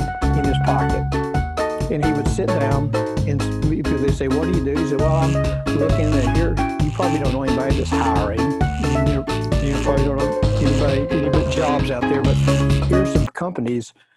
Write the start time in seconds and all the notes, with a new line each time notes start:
0.01 F#5
0.08 F#5
0.15 F#5
0.21 C#2 C#4 F#4 A4 F#5, cross-stick, closed hi-hat
0.31 F#5, closed hi-hat
0.38 F#5
0.44 C#2 F#5, kick, closed hi-hat
0.52 F#5
0.61 F#5
0.66 C#4 F#4 G#4 F#5, cross-stick, closed hi-hat
0.75 C#4 F#5, closed hi-hat
0.80 F#4 A4 F#5
0.89 F#5, kick, closed hi-hat
1.12 C#4 F#4 A4, cross-stick, closed hi-hat
1.23 closed hi-hat
1.34 D#2 F#5, kick, closed hi-hat
1.57 D#4 F#4 A4 D#5, cross-stick, closed hi-hat
1.69 closed hi-hat
1.80 kick, closed hi-hat
2.03 A2 D#4 F#4 A4 F#5, cross-stick, closed hi-hat
2.15 closed hi-hat
2.25 A2, kick, closed hi-hat
2.47 D#4 F#4 A4 C#5, cross-stick, closed hi-hat
2.60 D#4 F#4 A4, closed hi-hat
2.71 kick, closed hi-hat
2.93 D#4 F#4 A4 C5, cross-stick, closed hi-hat
3.06 closed hi-hat
3.17 G#1, kick, closed hi-hat
3.39 C4 D#4 G#4, cross-stick, closed hi-hat
3.51 closed hi-hat
3.62 kick, closed hi-hat
3.84 D#2 C4 D#4 G#4, cross-stick, closed hi-hat
3.97 closed hi-hat
4.08 D#2, kick, closed hi-hat
4.30 C4 D#4 G#4, cross-stick, closed hi-hat
4.41 C4 D#4 G#4, closed hi-hat
4.53 kick, closed hi-hat
4.75 C4 D#4 G#4, cross-stick, closed hi-hat
4.88 closed hi-hat
4.99 C#2 D#5, kick, closed hi-hat, long guiro
5.21 C#4 E4 G#4, cross-stick, closed hi-hat
5.33 D#5, closed hi-hat
5.44 kick, closed hi-hat, short guiro
5.66 G#1 C#4 E4 G#4, cross-stick, closed hi-hat, short guiro
5.79 C#5, closed hi-hat
5.89 G#1 E5, kick, closed hi-hat, short guiro, long guiro
6.12 C#4 E4 G#4, cross-stick, closed hi-hat
6.23 C#4 E4 F#4 G#5, closed hi-hat
6.35 kick, closed hi-hat, short guiro
6.57 C#4 E4 F#4 G5, cross-stick, closed hi-hat
6.69 closed hi-hat
6.79 A1, kick, closed hi-hat, long guiro
7.01 C#4 E4 A4 G5, cross-stick, closed hi-hat
7.14 closed hi-hat
7.24 kick, closed hi-hat, short guiro
7.46 E2 C#4 E4 A4, cross-stick, closed hi-hat, short guiro
7.60 closed hi-hat
7.70 E2, kick, closed hi-hat, short guiro, long guiro
7.91 C#4 E4 A4, cross-stick, closed hi-hat
8.04 C#4 E4 A4, closed hi-hat
8.15 kick, closed hi-hat, short guiro
8.37 C#4 E4 A4, cross-stick, closed hi-hat
8.50 closed hi-hat
8.60 D2 F#5, kick, closed hi-hat, long guiro
8.82 D4 F#4 A4, cross-stick, closed hi-hat
8.95 E5, closed hi-hat
9.06 kick, closed hi-hat, short guiro
9.27 A1 D4 F#4 A4, cross-stick, closed hi-hat, short guiro
9.41 closed hi-hat
9.52 A1 D5, kick, closed hi-hat, short guiro, long guiro
9.72 D4 F#4 G#4, cross-stick, closed hi-hat
9.84 D4 F#4 A4 C#5, closed hi-hat
9.97 kick, closed hi-hat, short guiro
10.18 D4 F#4 A4 C5, cross-stick, closed hi-hat
10.29 C5, closed hi-hat
10.36 C5
10.42 G#1 C5, kick, snare, long guiro
10.52 C5, snare
10.60 C5
10.64 C4 D#4 G#4 C5, snare
10.74 C5, snare
10.82 C5
10.88 C5, kick, high tom, short guiro
10.96 C5, high tom
11.04 C5
11.09 D#2 C4 D#4 G#4 C5, high tom, short guiro
11.19 C5
11.23 C5, mid tom
11.33 D#2 C5, kick, mid tom, short guiro, long guiro
11.42 C5, mid tom
11.49 C5
11.55 C4 D#4 F#4 C5, mid tom
11.67 C4 D#4 G#4, mid tom
11.79 kick, mid tom, short guiro
11.91 floor tom
12.01 C4 D#4 G#4 G#5, floor tom
12.14 floor tom
12.24 C#2, kick, crash, long guiro
12.46 C#4 E4 G#4 C#5, cross-stick, closed hi-hat
12.58 C#4 E4 G#4, closed hi-hat
12.70 kick, closed hi-hat, short guiro
12.82 cross-stick
12.92 C#4 E4 G#4 D#5, closed hi-hat
13.05 closed hi-hat
13.15 G#1, kick, closed hi-hat, long guiro